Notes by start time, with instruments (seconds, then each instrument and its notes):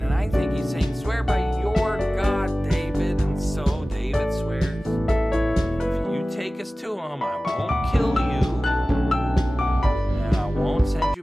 Already playing: analog synth bass A1, grand piano E3 A3 D4 A4 E5
0.09 floor tom
0.21 floor tom
0.33 analog synth bass B1, grand piano C#3 D3 A3 F#4 D5, kick, crash
0.57 closed hi-hat
0.81 kick, snare, closed hi-hat
1.04 analog synth bass B1, closed hi-hat
1.28 analog synth bass B1, grand piano A4 F#5, kick, closed hi-hat
1.52 closed hi-hat
1.75 analog synth bass F#1, grand piano A4 E5, kick, snare, closed hi-hat
1.99 analog synth bass F#1, grand piano F#4 D5, closed hi-hat
2.22 analog synth bass G1, grand piano D3 G3 B3 G4 D5, kick, closed hi-hat
2.48 closed hi-hat
2.70 grand piano D4 B4, kick, snare, closed hi-hat
2.94 analog synth bass G1, grand piano D3 G3 B3, closed hi-hat
3.18 analog synth bass G1, kick, closed hi-hat
3.42 closed hi-hat, floor tom
3.66 analog synth bass E1, kick, snare, closed hi-hat
3.90 analog synth bass G1, closed hi-hat
4.13 analog synth bass A1, grand piano A4 D5, kick, closed hi-hat
4.37 closed hi-hat
4.61 kick, snare, closed hi-hat
4.85 analog synth bass A1, grand piano E3 A3 B3, closed hi-hat
4.97 floor tom
5.08 analog synth bass A1, grand piano A4 E5, kick, closed hi-hat
5.32 grand piano E4 C#5, closed hi-hat, floor tom
5.56 analog synth bass E1, kick, snare, closed hi-hat
5.80 analog synth bass F#1, grand piano E4 B4, closed hi-hat
6.04 grand piano E3 G3 B3
7.21 grand piano D5 B5
7.45 grand piano E5 C#6, snare
7.58 high tom
7.69 grand piano F#5 D6, mid tom
7.82 floor tom
7.93 analog synth bass B1, grand piano D3 A3 C#4, kick, crash
8.16 grand piano G5 E6, floor tom, ride
8.41 kick, snare, ride
8.64 grand piano A5 F#6, ride
8.89 analog synth bass B1, grand piano D3 A3 C#4, kick, ride
9.11 grand piano G5 E6, ride
9.36 kick, snare, ride
9.59 grand piano F#5 D6, floor tom, ride
9.73 floor tom
9.83 analog synth bass G1, grand piano D5 B5, kick, ride
10.08 floor tom, ride
10.32 kick, snare, ride
10.55 grand piano D3 G3 B3, ride
10.79 analog synth bass G1, kick, ride
11.02 grand piano D5 B5, ride